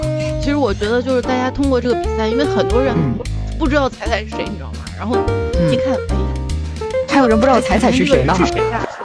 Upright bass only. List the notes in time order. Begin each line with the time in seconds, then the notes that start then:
0.02 C3
0.42 G#2
0.83 F#2
1.23 G2
1.63 D#2
2.04 D2
2.44 A#1
2.85 F1
3.25 G#1
3.65 A#1
3.91 muted upright bass stroke
4.06 D2
4.46 D#2
4.87 F2
5.27 G2
5.41 D#2
5.53 D2
5.67 F2
6.08 C2
6.49 D#2
6.90 F2
7.03 D#2
7.17 C2
7.30 D#2
7.71 D2
8.12 C2
8.52 A#1